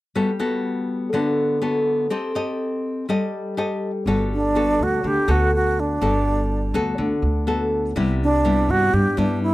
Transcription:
0.15 nylon-string guitar G3 B3 F#4 A4
0.40 nylon-string guitar B3 F#4 A4
1.13 nylon-string guitar D3 B3 F#4 A4
1.62 nylon-string guitar B3 F#4 A4
2.10 nylon-string guitar C4 G4 A4 D#5
2.35 nylon-string guitar G4 A4 D#5
3.09 nylon-string guitar G3 G4 A4 D#5
3.57 nylon-string guitar G4 A4 D#5
4.06 upright bass G1, nylon-string guitar G3 B3 F#4 A4
4.33 alto flute D4
4.55 nylon-string guitar B3 F#4 A4
4.79 upright bass D2, alto flute F#4
5.03 upright bass D2, nylon-string guitar D3, alto flute G4
5.28 upright bass D2, nylon-string guitar B3 F#4 A4, alto flute F#4
5.55 alto flute F#4
5.80 alto flute D4
6.01 upright bass G1, nylon-string guitar G3 B3 F#4 A4
6.74 upright bass D2, nylon-string guitar B3 F#4 A4
6.98 upright bass D2, nylon-string guitar D3
7.22 upright bass D2
7.47 nylon-string guitar B3 F#4 A4
7.96 upright bass C2, nylon-string guitar C3 G3 B3 E4
8.23 alto flute D4
8.45 nylon-string guitar G3 B3 E4
8.69 upright bass G2, alto flute F#4
8.93 upright bass G2, nylon-string guitar G2, alto flute G4
9.17 upright bass G2, nylon-string guitar G3 B3 E4, alto flute D4
9.43 alto flute E4

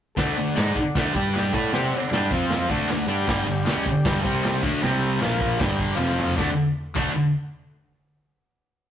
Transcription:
0.15 picked electric bass D2, distorted electric guitar D3 A3 D4, transistor combo organ A4 D5 F#5, kick, snare, open hi-hat
0.37 picked electric bass D2, distorted electric guitar D3 A3
0.56 picked electric bass G#2, distorted electric guitar G#3 D#4 G#4, snare, clap, open hi-hat
0.75 muted distorted electric guitar stroke, muted picked electric bass stroke, kick
0.95 picked electric bass D2, distorted electric guitar D3 A3 D4, kick, snare, open hi-hat
1.13 picked electric bass G2, distorted electric guitar G3 D4 G4, transistor combo organ G4 D5 G5, kick
1.34 snare, clap, open hi-hat
1.53 picked electric bass A2, distorted electric guitar A3 E4 A4, transistor combo organ A4 D5 F#5, kick
1.72 picked electric bass C3, distorted electric guitar C4 G4 C5, snare, open hi-hat
1.92 muted picked electric bass stroke, muted distorted electric guitar stroke
2.10 picked electric bass G2, distorted electric guitar G3 D4, snare, clap, open hi-hat
2.14 distorted electric guitar G4
2.31 picked electric bass F2, distorted electric guitar F3 C4 F4, transistor combo organ F4 C5 F5, kick
2.49 snare, open hi-hat
2.68 picked electric bass D2, distorted electric guitar D3 A3 D4, transistor combo organ A4 D5 F#5, kick
2.88 picked electric bass D2, distorted electric guitar D3 A3, snare, clap, open hi-hat
3.06 picked electric bass G2, distorted electric guitar G3 D4 G4
3.24 distorted electric guitar G2, transistor combo organ G4 D5 G5, crash
3.28 picked electric bass G1, distorted electric guitar D3 G3, kick, snare
3.46 picked electric bass G1, distorted electric guitar G2 D3
3.66 picked electric bass C#2, distorted electric guitar C#3 G#3 C#4, snare, clap, open hi-hat
3.86 muted distorted electric guitar stroke, muted picked electric bass stroke, kick
4.04 picked electric bass G1, distorted electric guitar G2 D3 G3, kick, snare, open hi-hat
4.23 picked electric bass C2, distorted electric guitar C3 G3 C4, transistor combo organ G4 C5 G5, kick
4.43 snare, clap, open hi-hat
4.63 picked electric bass D2, distorted electric guitar D3 A3 D4, kick, crash
4.82 picked electric bass C2, distorted electric guitar C3 G3 C4, transistor combo organ G4 C5 G5, snare
5.19 picked electric bass A#1, distorted electric guitar A#2 F3 A#3, transistor combo organ F4 A#4 F5, snare, clap, open hi-hat
5.41 kick
5.56 picked electric bass G1, distorted electric guitar G2, transistor combo organ G4 D5 G5, kick, open hi-hat
5.61 distorted electric guitar D3 G3, snare
5.79 kick
5.95 picked electric bass F1, distorted electric guitar F2, transistor combo organ F4 C5 F5, clap
6.00 distorted electric guitar C3 F3, snare
6.19 floor tom
6.36 picked electric bass D2, distorted electric guitar D3 A3 D4, transistor combo organ A4 D5 F#5, kick, snare, clap
6.95 picked electric bass D2, distorted electric guitar D3 A3 D4, kick, clap, crash

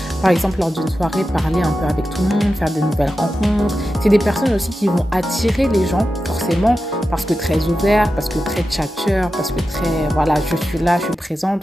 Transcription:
Already playing: synth stab D#3 G#3 B3 C#4 F#4, ambient pad C#4
0.00 closed hi-hat
0.10 analog synth bass C#2, finger snap, open hi-hat, shaker
0.25 synth stab D#3 G#3 B3 C#4 F#4, finger snap, closed hi-hat, high conga, low conga
0.32 ambient pad F#5, snare, closed hi-hat, shaker
0.36 kick, snare
0.51 analog synth bass C#2, closed hi-hat
0.62 open hi-hat, shaker
0.77 synth stab D#3 G#3 B3 C#4 F#4
0.87 kick, closed hi-hat, low conga, shaker
1.03 closed hi-hat, high conga
1.13 synth stab D#3 G#3 B3 C#4 G#4, open hi-hat, shaker
1.28 analog synth bass C#2, closed hi-hat
1.38 kick, snare, closed hi-hat, shaker
1.54 synth stab D#3 G#3 B3 C#4 F#4, closed hi-hat
1.64 open hi-hat, high conga, shaker
1.80 analog synth bass B1
1.89 synth stab D#3 G#3 B3 C#4 F#4, kick, closed hi-hat, shaker
2.05 closed hi-hat
2.15 analog synth bass C#2, finger snap, open hi-hat, shaker
2.30 synth stab D#3 G#3 B3 C#4 F#4, finger snap, closed hi-hat, high conga
2.41 kick, snare, closed hi-hat, shaker
2.56 analog synth bass C#2, closed hi-hat
2.66 open hi-hat, shaker
2.82 synth stab D#3 G#3 B3 C#4 F#4, closed hi-hat
2.92 kick, closed hi-hat, shaker
3.07 snare, closed hi-hat, high conga, low conga
3.18 synth stab D#3 G#3 B3 C#4 G#4, open hi-hat
3.33 analog synth bass C#2, closed hi-hat
3.43 kick, snare, closed hi-hat, shaker
3.59 synth stab D#3 G#3 B3 C#4 F#4, closed hi-hat
3.69 open hi-hat, high conga, low conga, shaker
3.85 analog synth bass B1, closed hi-hat
3.95 synth stab F3 A#3 C#4 D#4 G#4, ambient pad D#4, kick, closed hi-hat, shaker
4.10 closed hi-hat
4.21 analog synth bass D#2, finger snap, open hi-hat, shaker
4.36 synth stab F3 A#3 C#4 D#4 G#4, finger snap, closed hi-hat, high conga, low conga
4.46 kick, snare, closed hi-hat, shaker
4.53 ambient pad G#5
4.61 analog synth bass D#2, closed hi-hat
4.70 ambient pad A#4, open hi-hat, shaker
4.87 synth stab F3 A#3 C#4 D#4 G#4
4.97 kick, closed hi-hat, low conga, shaker
5.12 ambient pad F5, closed hi-hat, high conga
5.23 synth stab F3 A#3 C#4 D#4 A#4, open hi-hat, shaker
5.38 analog synth bass D#2, closed hi-hat
5.48 kick, snare, closed hi-hat, shaker
5.64 synth stab F3 A#3 C#4 D#4 G#4, closed hi-hat
5.74 open hi-hat, high conga, shaker
5.90 analog synth bass C#2
6.00 synth stab F3 A#3 C#4 D#4 G#4, kick, closed hi-hat, shaker
6.15 closed hi-hat
6.26 analog synth bass D#2, finger snap, open hi-hat, shaker
6.41 synth stab F3 A#3 C#4 D#4 G#4, finger snap, closed hi-hat, high conga
6.51 kick, snare, closed hi-hat, shaker
6.67 analog synth bass D#2, closed hi-hat
6.77 open hi-hat, shaker
6.92 synth stab F3 A#3 C#4 D#4 G#4, closed hi-hat
7.02 kick, closed hi-hat, shaker
7.17 snare, closed hi-hat, high conga, low conga
7.28 open hi-hat
7.43 analog synth bass D#2, closed hi-hat
7.53 analog synth bass C#2, synth stab G#3 C#4 E4 F#4 C#5, kick, snare, closed hi-hat, shaker
7.69 analog synth bass A#1, closed hi-hat
7.79 analog synth bass F#1, ambient pad F#4, open hi-hat, high conga, low conga, shaker
8.01 ambient pad C#5
8.05 synth stab G#3 C#4 E4 F#4 B4, kick, closed hi-hat, ride, shaker
8.20 closed hi-hat
8.31 analog synth bass F#1, finger snap, open hi-hat, shaker
8.46 synth stab G#3 C#4 E4 F#4 B4, finger snap, closed hi-hat, high conga, low conga
8.56 kick, snare, closed hi-hat, ride, shaker
8.72 analog synth bass F#1, closed hi-hat
8.82 open hi-hat, shaker
8.97 synth stab G#3 C#4 E4 F#4 B4
9.08 kick, closed hi-hat, ride, low conga, shaker
9.23 closed hi-hat, high conga
9.33 synth stab G#3 C#4 E4 F#4 C#5, open hi-hat, shaker
9.49 analog synth bass F#1, closed hi-hat
9.58 kick, snare, closed hi-hat, ride, shaker
9.65 ambient pad B5
9.74 synth stab G#3 C#4 E4 F#4 B4, closed hi-hat
9.84 open hi-hat, high conga, shaker
10.00 analog synth bass E1
10.10 synth stab G#3 C#4 E4 F#4 B4, kick, closed hi-hat, ride, shaker
10.26 closed hi-hat
10.36 analog synth bass F#1, finger snap, open hi-hat, shaker
10.50 synth stab G#3 C#4 E4 F#4 B4, finger snap, closed hi-hat, high conga
10.61 kick, snare, closed hi-hat, ride, shaker
10.77 analog synth bass F#1, closed hi-hat
10.87 open hi-hat, shaker
11.02 synth stab G#3 C#4 E4 F#4 B4, closed hi-hat

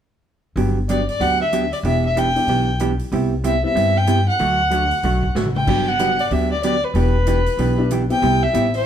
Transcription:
0.56 upright bass G1, hollow-body jazz guitar D3 F#3 B3 D4 G4, open hi-hat
0.89 hollow-body jazz guitar D3 F#3 B3 D4 G4, fiddle D5, closed hi-hat
1.09 fiddle D5, open hi-hat
1.20 upright bass D2, hollow-body jazz guitar D3 F#3 B3 D4 G4, fiddle F#5, open hi-hat
1.41 fiddle E5
1.52 hollow-body jazz guitar D3 F#3 B3 D4 G4, closed hi-hat
1.73 fiddle D5, open hi-hat
1.83 upright bass E1, hollow-body jazz guitar E3 B3 D4 G4, fiddle E5, open hi-hat
2.05 fiddle E5
2.17 hollow-body jazz guitar E3 B3 D4 G4, fiddle G5, closed hi-hat
2.35 honky-tonk piano G3 B3 D4 E4, open hi-hat
2.47 upright bass B1, hollow-body jazz guitar E3 B3 D4 G4, open hi-hat
2.79 hollow-body jazz guitar E3 B3 D4 G4, closed hi-hat
2.99 open hi-hat
3.12 upright bass C2, hollow-body jazz guitar C3 G3 B3 E4 G4, open hi-hat
3.44 hollow-body jazz guitar C3 G3 B3 E4 G4, fiddle E5, closed hi-hat
3.63 honky-tonk piano G3 B3 C4 E4, fiddle E5
3.75 upright bass G2, hollow-body jazz guitar C3 G3 B3 E4 G4, open hi-hat
3.97 fiddle G5
4.07 hollow-body jazz guitar C3 G3 B3 E4 G4, closed hi-hat
4.28 fiddle F#5
4.39 upright bass D2, hollow-body jazz guitar D3 F#3 A3 D4 F#4, open hi-hat
4.70 hollow-body jazz guitar D3 F#3 A3 D4 F#4, honky-tonk piano F#3 A3 D4 F#4, closed hi-hat
4.91 open hi-hat
5.03 upright bass B1, hollow-body jazz guitar D3 F#3 A3 D4 F#4, open hi-hat
5.23 kick
5.35 upright bass A1, hollow-body jazz guitar D3 F#3 A3 D4 F#4, snare
5.45 mid tom
5.55 fiddle G5, mid tom
5.67 upright bass G1, hollow-body jazz guitar D3 F#3 B3 D4 G4, honky-tonk piano G3 B3 D4 F#4, kick, crash
5.88 fiddle F#5
5.99 hollow-body jazz guitar D3 F#3 B3 D4 G4, honky-tonk piano G3 B3 D4 F#4, closed hi-hat
6.19 fiddle D5, open hi-hat
6.30 upright bass D2, hollow-body jazz guitar D3 F#3 B3 D4 G4, fiddle E5, open hi-hat
6.52 fiddle D5
6.63 hollow-body jazz guitar D3 F#3 B3 D4 G4, fiddle D5, closed hi-hat
6.84 fiddle B4
6.94 upright bass E1, hollow-body jazz guitar E3 B3 D4 G4, fiddle B4, open hi-hat
7.26 hollow-body jazz guitar E3 B3 D4 G4, closed hi-hat
7.46 open hi-hat
7.57 upright bass B1, hollow-body jazz guitar E3 B3 D4 G4, open hi-hat
7.78 honky-tonk piano B3 D4 E4 G4
7.90 hollow-body jazz guitar E3 B3 D4 G4, closed hi-hat
8.10 honky-tonk piano B3 C4 E4 G4, fiddle G5, open hi-hat
8.22 upright bass C2, hollow-body jazz guitar C3 G3 B3 E4 G4, open hi-hat
8.43 fiddle E5
8.53 upright bass A1, hollow-body jazz guitar C3 G3 B3 E4 G4, honky-tonk piano B3 C4 E4 G4, closed hi-hat
8.74 fiddle C5, open hi-hat

